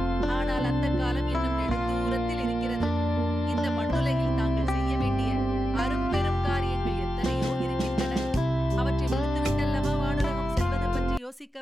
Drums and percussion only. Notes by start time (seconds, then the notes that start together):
7.23 snare
7.41 snare
7.79 snare
7.98 snare
8.16 snare
8.34 kick, closed hi-hat
8.70 closed hi-hat
9.07 closed hi-hat
9.45 cross-stick, closed hi-hat
9.83 closed hi-hat
10.20 kick, closed hi-hat
10.57 kick, closed hi-hat
10.93 closed hi-hat